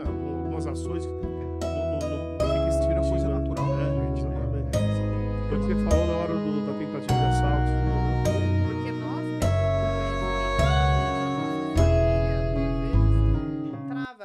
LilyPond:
<<
  \new Staff \with { instrumentName = "Steel-string acoustic guitar" } { \time 6/8 \key gis \minor \tempo 4. = 51 r2 e''8 dis''8 | e''4. cis''4. | dis''4. dis''4. | fis''4. dis''4. |
e''4. fis''4. | e''2 r4 | }
  \new Staff \with { instrumentName = "Fiddle" } { \time 6/8 \key gis \minor r2. | r2. | gis'2. | ais'2. |
cis''2. | gis'4 gis'4. r8 | }
  \new Staff \with { instrumentName = "Tonewheel organ" } { \time 6/8 \key gis \minor r2. | r2. | <gis dis' b'>2. | <b, ais>2. |
<fis ais' e''>2. | <cis cis'>2. | }
  \new Staff \with { instrumentName = "Steel-string acoustic guitar" } { \time 6/8 \key gis \minor << { <b e' fis'>8 e'8 fis'8 e'4 e'8 | <e cis' e' gis'>8 cis'8 e'2 | r8 b4 dis'4 dis'8 | <fis ais dis' ais'>8 ais4 dis'4 dis'8 |
r8 ais2~ ais8 | <cis' e' gis'>2. | } \\ { e2 b4 | cis4. cis8 b,8 ais,8 | gis,4 gis4 gis4 | b,4 fis4 fis4 |
fis,4 fis8 b,8 cis8 dis8 | e4 cis'8 e8 dis8 cis8 | } >> }
  \new Staff \with { instrumentName = "Upright bass" } { \clef bass \time 6/8 \key gis \minor e,4. e,4. | cis,4. cis,4. | gis,,4. dis,8 r4 | b,,4. fis,8 r4 |
fis,,4. cis,8 r4 | e,,4. gis,,8 r4 | }
>>